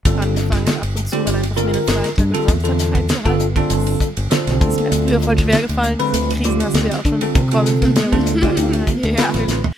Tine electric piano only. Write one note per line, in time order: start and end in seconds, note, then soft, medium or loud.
0.05 0.78 D3 medium
0.05 0.78 G3 medium
0.05 0.78 C4 medium
0.05 0.78 F4 medium
0.05 0.78 A4 medium
1.12 1.43 D3 medium
1.12 1.43 G3 medium
1.12 1.43 C4 medium
1.12 1.43 F4 medium
1.12 1.43 G4 medium
1.56 2.09 D3 medium
1.56 2.09 G3 medium
1.56 2.09 C4 medium
1.56 2.09 F4 medium
1.56 2.09 A#4 medium
2.34 2.54 D3 medium
2.34 2.54 G3 medium
2.34 2.54 C4 medium
2.34 2.54 F4 medium
2.34 2.54 A4 medium
2.64 3.05 D3 medium
2.64 3.05 G3 medium
2.64 3.05 C4 medium
2.64 3.05 F4 medium
2.64 3.05 A4 medium
3.25 3.45 D3 medium
3.25 3.45 G3 medium
3.25 3.45 C4 medium
3.25 3.45 F4 medium
3.25 3.45 A4 loud
3.56 4.07 D3 medium
3.56 4.07 G3 medium
3.56 4.07 C4 medium
3.56 4.07 F4 medium
3.56 4.07 A4 loud
4.30 4.60 D3 medium
4.30 4.60 G3 medium
4.30 4.60 C4 medium
4.30 4.59 F4 medium
4.30 4.60 A4 medium
4.30 4.88 C5 medium
4.61 5.59 D3 medium
4.61 5.59 G3 medium
4.61 5.59 C4 medium
4.61 5.59 F4 medium
4.61 5.59 A4 medium
5.99 6.30 D3 medium
5.99 6.31 G3 medium
5.99 6.30 C4 medium
5.99 6.30 F4 medium
5.99 6.30 B4 loud
6.45 6.96 D3 medium
6.45 6.96 G3 medium
6.45 6.97 C4 medium
6.45 6.96 F4 medium
6.45 6.97 G4 medium
7.22 7.41 D3 medium
7.22 7.42 G3 medium
7.22 7.41 C4 medium
7.22 7.42 F4 medium
7.22 7.42 A4 medium
7.52 7.93 D3 medium
7.52 7.92 G3 medium
7.52 7.92 C4 medium
7.52 7.92 F4 medium
7.52 7.93 A4 medium
8.12 8.32 D3 medium
8.12 8.33 G3 medium
8.12 8.32 C4 medium
8.12 8.33 F4 medium
8.12 8.32 A4 loud
8.42 8.93 D3 medium
8.42 8.93 G3 medium
8.42 8.93 C4 medium
8.42 8.93 F4 medium
8.42 8.93 G4 medium
9.18 9.60 D3 medium
9.18 9.60 G3 medium
9.18 9.60 C4 medium
9.18 9.60 F4 medium
9.18 9.60 B4 medium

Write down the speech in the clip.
angefangen, ab und zu mal einfach mir einen Freitag oder Samstag frei zu halten und das ist mir früher voll schwer gefallen. Die, so, die Krisen hast du ja auch schon mitbekommen von mir, wo ich dann sage, oh nein, ich, Ja. das Gefühl,